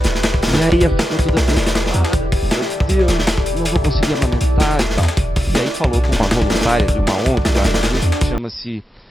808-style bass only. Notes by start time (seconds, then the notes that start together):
0.05 D1
0.15 E1
0.91 E1
1.37 B1
1.56 E1
1.94 E2
2.13 E1
2.42 E1
2.89 B1
3.08 D1
3.18 E1
3.95 E1
4.41 B1
4.60 E1
4.98 E2
5.17 E1
5.47 E1
5.93 B1
6.12 D1
6.22 E1
6.98 E1
7.45 B1
7.64 E1
8.02 E2
8.21 E1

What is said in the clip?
E aí ela ficou toda preocupada, meu Deus, não vou conseguir amamentar e tal. E aí falou com uma voluntária de uma ONG lá em Brusque, que chama-se